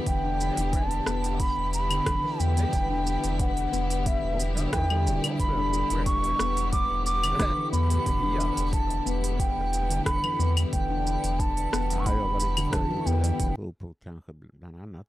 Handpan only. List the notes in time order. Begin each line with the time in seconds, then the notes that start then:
0.07 D3
0.24 D4
0.40 D4
1.06 B3
1.90 D3
2.06 D3
2.24 E3
2.40 B3
2.57 B3
2.73 D3
2.90 D4
3.06 D4
3.73 B3
4.57 D3
4.73 E4
4.91 G3
5.06 D3
5.24 D3
5.40 D3
5.57 D4
5.73 D4
6.39 B3
7.24 D3
7.39 D3
7.57 E3
7.72 B3
7.90 B3
8.06 D3
8.24 D4
8.39 D4
9.06 B3
9.90 D3
10.23 E3
10.39 B3
10.57 B3
10.73 D3
10.90 D4
11.06 D4
11.73 B3
12.57 D3
12.73 D3
12.90 E3
13.06 B3
13.24 B3
13.39 D3